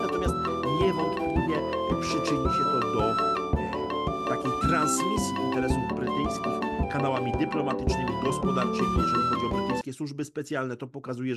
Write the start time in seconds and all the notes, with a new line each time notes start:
Already playing: D1
0.09 D4 F#4 A4 D6, bodhran
0.18 bodhran
0.26 E1 E2 E6, bodhran
0.45 E4 G4 B4 D6, bodhran
0.63 E4 G4 B4 C6, bodhran
0.81 B1 B5, bodhran
0.99 E4 G4 B4, bodhran
1.17 E4 G4 B4 G5, bodhran
1.26 bodhran
1.36 E1 E2 A5, bodhran
1.49 C6
1.55 E4 A4 C5 B5, bodhran
1.72 E4 A4 C5 C6, bodhran
1.90 E2 D6, bodhran
2.10 E4 A4 C5
2.27 E4 A4 C5 D6, bodhran
2.37 bodhran
2.45 D1 D2 E6, bodhran
2.65 D4 F#4 A4
2.82 D4 F#4 A4 D6, bodhran
2.99 A1 E6, bodhran
3.19 D4 F#4 A4, bodhran
3.35 D4 F#4 A4 D6, bodhran
3.53 D1 D2 A5, bodhran
3.73 D4 F#4 A4 B5, bodhran
3.90 D4 F#4 A4 C6, bodhran
4.07 A1 D6, bodhran
4.26 D4 F#4 A4, bodhran
4.44 D4 F#4 A4 D6, bodhran
4.54 bodhran
4.61 C2 E6, bodhran
4.81 C4 E4 G4, bodhran
4.98 C4 E4 G4 C6, bodhran
5.16 G1 B5, bodhran
5.36 C4 E4 G4, bodhran
5.52 C4 E4 G4 G5, bodhran
5.61 bodhran
5.70 D1 D2 A5, bodhran
5.90 A3 D4 F#4, bodhran
6.06 A3 D4 F#4 C6, bodhran
6.24 A1 D6, bodhran
6.44 A3 D4 F#4, bodhran
6.61 A3 D4 F#4 A5, bodhran
6.72 bodhran
6.78 G1 G2 A5, bodhran
6.83 G5
6.98 B3 D4 G4, bodhran
7.15 B3 D4 G4, bodhran
7.34 D2, bodhran
7.52 B3 D4 G4, bodhran
7.70 B3 D4 G4, bodhran
7.79 bodhran
7.87 D1 D2, bodhran
7.91 A5
8.08 A2 B5, bodhran
8.25 D3 C6, bodhran
8.43 F#3 D6, bodhran
8.62 A3, bodhran
8.79 F#3 D6, bodhran
8.88 bodhran
8.96 E1 E2 E6, bodhran
9.15 B2, bodhran
9.33 E3 C6, bodhran
9.51 G3 B5, bodhran
9.70 B3 A5, bodhran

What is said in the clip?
Natomiast niewątpliwie przyczyni się to do y, takiej transmisji interesów brytyjskich kanałami dyplomatycznymi, gospodarczymi, jeżeli chodzi o brytyjskie służby specjalne, to pokazuje,